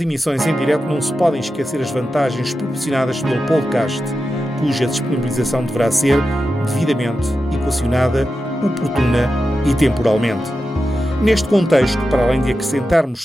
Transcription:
0.38 3.21 C#3 medium
0.38 6.07 C#3 medium
0.38 1.81 C#3 medium
0.38 3.21 G#3 medium
0.38 6.07 G#3 medium
0.38 6.07 C4 medium
0.38 3.22 C4 medium
0.38 6.07 D#4 medium
0.38 0.94 D#4 medium
0.38 3.22 D#4 medium
0.38 6.07 F4 medium
0.38 3.22 F4 medium
0.59 1.46 F3 medium
0.75 1.11 C4 medium
0.95 1.30 D#4 medium
1.11 2.17 C4 medium
1.30 1.65 D#4 medium
1.46 2.01 F3 medium
1.66 1.82 D#4 medium
1.82 3.24 C#3 medium
1.82 2.37 D#4 medium
2.01 2.89 F3 medium
2.18 2.53 C4 medium
2.37 2.73 D#4 medium
2.54 3.61 C4 medium
2.73 3.09 D#4 medium
2.90 3.44 F3 medium
3.09 3.25 D#4 medium
3.23 6.06 C#3 medium
3.23 4.67 C#3 medium
3.23 6.07 G#3 medium
3.23 6.07 C4 medium
3.23 3.80 D#4 medium
3.23 6.08 D#4 medium
3.23 6.08 G#4 medium
3.45 4.32 F3 medium
3.61 3.96 C4 medium
3.80 4.16 D#4 medium
3.97 5.04 C4 medium
4.16 4.51 D#4 medium
4.32 4.87 F3 medium
4.52 4.68 D#4 medium
4.68 6.10 C#3 medium
4.68 5.23 D#4 medium
4.88 5.75 F3 medium
5.04 5.39 C4 medium
5.23 5.59 D#4 medium
5.40 6.30 C4 medium
5.59 5.94 D#4 medium
5.76 6.50 F3 medium
5.95 6.47 D#4 medium
6.09 6.49 C#2 medium
6.09 8.92 C#3 medium
6.09 7.53 C#3 medium
6.09 8.92 G#3 medium
6.09 11.79 C4 medium
6.09 8.93 C4 medium
6.09 8.93 D#4 medium
6.09 8.94 F4 medium
6.09 11.79 D#5 medium
6.09 11.79 F5 medium
6.09 11.78 C#6 medium
6.31 6.66 C4 medium
6.47 6.81 G#2 loud
6.47 7.01 D#4 medium
6.66 7.37 C4 medium
6.83 7.17 F3 medium
7.02 7.89 D#4 medium
7.18 7.92 C#2 loud
7.18 8.24 F3 medium
7.38 7.73 C4 medium
7.54 8.96 C#3 medium
7.73 8.08 C4 medium
7.90 8.11 F2 medium
7.90 8.44 D#4 medium
8.09 8.25 C#2 medium
8.09 8.80 C4 medium
8.25 8.60 F3 medium
8.45 9.32 D#4 medium
8.61 9.67 F3 medium
8.81 9.16 C4 medium
8.95 10.00 C#2 loud
8.95 11.78 C#3 medium
8.95 10.38 C#3 medium
8.95 11.78 G#3 medium
8.95 11.79 C4 medium
8.95 11.79 D#4 medium
8.95 11.79 G#4 medium
9.16 9.52 C4 medium
9.33 9.87 D#4 medium
9.52 10.23 C4 medium
9.68 10.03 F3 medium
9.88 10.75 D#4 medium
10.04 11.10 F3 medium
10.23 10.58 C4 medium
10.39 11.90 C#3 medium
10.59 10.94 C4 medium
10.75 11.44 C#2 loud
10.75 11.30 D#4 medium
10.95 11.66 C4 medium
11.11 11.46 F3 medium
11.30 12.02 D#4 medium
11.47 11.82 F3 medium
11.66 12.21 C4 medium
11.80 12.52 G#1 loud
11.80 12.93 G#2 medium
11.80 12.93 G#3 medium
11.80 12.93 A#3 medium
11.80 12.93 C4 medium
11.80 12.93 G4 medium
11.80 12.93 A#4 medium
11.80 12.93 G5 medium
11.80 12.93 A#5 medium
11.80 12.93 C6 medium
12.02 12.37 G4 medium
12.18 12.72 A#4 medium
12.38 12.93 G4 medium
12.54 12.90 C4 medium
12.73 12.93 A#4 medium

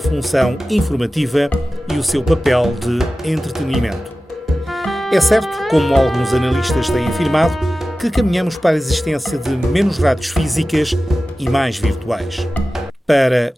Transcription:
0.04 bombo low medium
0.04 cowbell medium
0.04 djembe bass medium
0.04 low conga medium
0.23 bombo rim soft
0.23 djembe slap medium
0.23 high conga soft
0.41 bombo rim medium
0.41 cowbell soft
0.41 djembe tone medium
0.41 high conga medium
0.60 bombo rim soft
0.60 djembe slap medium
0.78 bombo low medium
0.78 cowbell soft
0.78 djembe slap medium
0.78 djembe bass medium
0.78 low conga medium
1.16 cowbell soft
1.16 high conga soft
1.34 bombo rim soft
1.34 cowbell soft
1.34 djembe slap medium
1.52 bombo rim medium
1.52 bombo low medium
1.52 djembe tone medium
1.52 high conga medium
1.52 djembe bass medium
1.52 low conga medium
1.71 cowbell soft
1.71 djembe slap soft
1.89 djembe slap medium
1.89 high conga soft
2.08 cowbell soft
2.08 djembe slap medium
2.26 bombo low medium
2.26 cowbell soft
2.26 djembe slap medium
2.26 high conga soft
2.26 djembe bass medium
2.26 low conga medium
2.45 djembe slap medium
2.45 djembe slap loud
2.45 high conga soft
2.64 cowbell soft
2.64 djembe slap medium
2.64 djembe tone medium
2.64 high conga medium
2.82 bombo rim soft
2.82 djembe slap medium
2.99 bombo low medium
2.99 cowbell soft
2.99 djembe slap loud
2.99 djembe slap medium
2.99 djembe bass medium
2.99 low conga medium
3.19 djembe slap medium
3.37 cowbell soft
3.37 djembe slap medium
3.37 djembe slap soft
3.37 high conga soft
3.55 bombo rim soft
3.55 cowbell medium
3.55 djembe slap medium
3.55 djembe slap soft
3.55 high conga soft
3.74 bombo rim medium
3.74 bombo low medium
3.74 djembe slap medium
3.74 djembe tone medium
3.74 high conga medium
3.74 djembe bass medium
3.74 low conga medium
3.92 cowbell soft
3.92 djembe slap medium
3.92 djembe bass soft
4.11 djembe slap soft
4.30 bombo rim soft
4.30 cowbell soft
4.30 djembe slap medium
4.48 bombo low loud
4.48 cowbell medium
4.48 djembe bass medium
4.48 low conga medium
4.67 4.84 F4 medium
4.67 bombo rim soft
4.67 djembe slap soft
4.67 high conga soft
4.84 5.37 G4 medium
4.84 bombo rim medium
4.84 high conga medium
4.84 djembe tone medium
5.04 bombo rim soft
5.22 bombo low medium
5.22 cowbell soft
5.22 low conga medium
5.22 djembe bass medium
5.42 5.60 G4 medium
5.58 5.98 A#4 loud
5.58 cowbell soft
5.58 high conga soft
5.77 cowbell soft
5.77 djembe slap soft
5.77 djembe tone medium
5.95 6.52 G4 medium
5.95 bombo rim medium
5.95 bombo low medium
5.95 djembe tone medium
5.95 high conga medium
5.95 djembe tone medium
5.95 low conga medium
5.95 djembe bass medium
6.14 cowbell soft
6.14 djembe slap medium
6.14 djembe slap soft
6.33 djembe slap medium
6.33 djembe tone medium
6.33 high conga soft
6.51 6.72 F4 medium
6.51 cowbell soft
6.51 djembe bass medium
6.69 8.17 D#4 medium
6.69 bombo low medium
6.69 cowbell medium
6.69 djembe slap medium
6.69 djembe bass medium
6.69 low conga medium
6.88 bombo rim soft
6.88 djembe slap medium
6.88 djembe tone loud
7.06 bombo rim medium
7.06 cowbell medium
7.06 high conga medium
7.06 djembe tone medium
7.25 bombo rim soft
7.25 djembe slap medium
7.43 bombo low medium
7.43 djembe slap medium
7.43 djembe tone medium
7.43 low conga medium
7.43 djembe bass medium
7.62 djembe bass medium
7.80 cowbell medium
7.80 djembe slap medium
7.80 high conga soft
7.97 bombo rim soft
7.97 djembe slap medium
8.15 bombo rim medium
8.15 bombo low medium
8.15 djembe tone medium
8.15 high conga medium
8.15 djembe bass medium
8.15 low conga medium
8.35 cowbell medium
8.35 djembe slap soft
8.54 djembe slap medium
8.54 high conga soft
8.73 cowbell medium
8.89 bombo low medium
8.89 cowbell medium
8.89 low conga medium
8.89 djembe bass medium
9.09 bombo rim soft
9.09 djembe slap medium
9.09 high conga soft
9.26 bombo rim medium
9.26 cowbell medium
9.26 high conga medium
9.26 djembe tone medium
9.45 bombo rim soft
9.45 djembe slap medium
9.63 bombo low medium
9.63 cowbell soft
9.63 djembe slap medium
9.63 djembe tone medium
9.63 low conga medium
9.63 djembe bass medium
9.82 djembe slap medium
9.99 cowbell soft
9.99 high conga soft
9.99 djembe bass medium
10.18 bombo rim soft
10.18 djembe slap medium
10.36 bombo rim medium
10.36 bombo low medium
10.36 djembe slap loud
10.36 djembe tone medium
10.36 high conga medium
10.36 djembe bass medium
10.36 low conga medium
10.55 cowbell soft
10.55 djembe slap soft
10.55 djembe tone medium
10.74 djembe slap medium
10.74 high conga soft
10.92 cowbell soft
10.92 djembe bass medium
11.10 bombo low medium
11.10 cowbell medium
11.10 djembe slap soft
11.10 high conga soft
11.10 djembe tone loud
11.10 djembe bass medium
11.10 low conga medium
11.28 bombo rim soft
11.28 djembe slap medium
11.47 bombo rim medium
11.47 cowbell soft
11.47 djembe tone medium
11.66 bombo rim soft
11.83 bombo low medium
11.83 cowbell soft
11.83 djembe slap medium
11.83 djembe tone medium
11.83 djembe bass medium
11.83 low conga medium
12.03 djembe slap soft
12.20 bombo rim soft
12.20 cowbell soft
12.20 djembe tone medium
12.38 bombo rim soft
12.38 cowbell soft
12.38 djembe slap medium
12.38 djembe tone medium
12.56 bombo rim medium
12.56 bombo low medium
12.56 high conga medium
12.56 low conga medium
12.56 djembe bass soft
12.75 bombo rim soft
12.75 cowbell soft
12.75 djembe slap medium
12.75 high conga soft
12.75 djembe bass soft

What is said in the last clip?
função informativa e o seu papel de entretenimento. É certo, como alguns analistas têm afirmado, que caminhamos para a existência de menos rádios físicas e mais virtuais, para